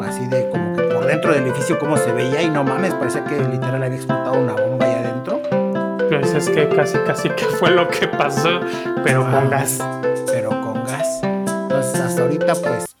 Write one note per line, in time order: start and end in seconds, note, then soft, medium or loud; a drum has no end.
0.00 0.59 G3 medium
0.00 1.16 C4 medium
0.00 0.32 D5 medium
0.07 1.75 D4 medium
0.32 0.80 C5 medium
0.54 2.88 F3 medium
0.78 0.82 B4 medium
0.78 1.25 D5 medium
0.83 0.89 B4 medium
0.90 1.02 B4 medium
0.90 1.13 E5 medium
1.02 1.26 C5 medium
1.02 2.01 F5 medium
1.13 2.02 E5 medium
1.25 1.95 A4 medium
1.25 1.72 D5 medium
1.25 1.98 D5 medium
1.37 1.60 C5 medium
1.49 1.84 B4 medium
1.61 1.90 C5 medium
1.73 2.83 D5 medium
1.84 2.07 B4 medium
1.96 2.43 F4 medium
1.96 2.31 A4 medium
1.96 2.87 C5 medium
2.08 2.73 B4 medium
2.19 3.38 C5 medium
2.32 2.66 A4 medium
2.43 2.78 F4 medium
2.55 3.14 G4 medium
2.67 4.09 C4 medium
2.67 3.99 A4 medium
2.78 3.02 F4 medium
2.90 3.32 E4 medium
3.02 3.26 F4 medium
3.14 4.55 G4 medium
3.26 3.68 F4 medium
3.38 5.72 C3 medium
3.62 4.09 E4 medium
4.09 4.80 C4 medium
4.09 5.66 E4 medium
4.33 5.65 A4 medium
4.33 4.58 B4 medium
4.57 4.81 C5 medium
4.80 5.04 C4 medium
4.80 5.30 E5 loud
5.04 6.84 C4 medium
5.29 5.43 D5 medium
5.44 5.51 D5 medium
5.52 6.27 G3 medium
5.52 6.00 C5 medium
5.75 6.77 E4 medium
5.99 6.24 B4 medium
6.23 8.57 F3 medium
6.23 6.47 A4 medium
6.23 7.10 A5 medium
6.34 6.64 F5 medium
6.47 6.58 G4 medium
6.47 6.82 D5 medium
6.58 6.71 A4 medium
6.58 7.06 E5 medium
6.71 6.93 G4 medium
6.71 7.12 F5 medium
6.82 7.18 D5 medium
6.94 7.53 A4 medium
6.94 7.39 A4 medium
6.94 7.29 C5 medium
7.06 7.72 E5 medium
7.18 8.29 D5 medium
7.30 7.66 C5 medium
7.42 7.67 A4 medium
7.42 7.72 B4 medium
7.53 7.89 A4 medium
7.66 8.13 F4 medium
7.66 8.85 C5 medium
7.66 8.81 C5 medium
7.77 8.43 B4 medium
7.89 8.36 A4 medium
8.01 8.25 G4 medium
8.13 8.61 F4 medium
8.25 8.49 G4 medium
8.37 8.96 C4 medium
8.37 9.69 A4 medium
8.49 9.90 G4 medium
8.61 8.85 F4 medium
8.73 9.32 E4 medium
8.85 9.39 F4 medium
8.97 9.79 C4 medium
9.08 11.43 C3 medium
9.08 shaker soft
9.20 shaker soft
9.33 9.79 E4 medium
9.68 shaker soft
9.80 10.50 C4 medium
9.80 11.37 E4 medium
9.92 shaker soft
10.03 11.35 A4 medium
10.03 10.25 B4 medium
10.16 shaker soft
10.27 10.72 C5 medium
10.27 shaker medium
10.51 10.75 C4 medium
10.75 12.55 C4 medium
10.88 shaker medium
11.00 11.24 E5 medium
11.23 11.99 G3 medium
11.23 11.72 D5 medium
11.47 11.70 E4 medium
11.47 shaker medium
11.70 12.72 E4 medium
11.70 12.19 C5 medium
11.94 12.86 F3 medium
11.94 shaker medium
12.07 shaker soft
12.17 12.66 A4 medium
12.17 12.42 B4 medium
12.41 12.66 C5 medium
12.54 shaker medium
12.63 12.86 F4 medium
12.63 12.86 A4 medium
12.63 12.86 D5 medium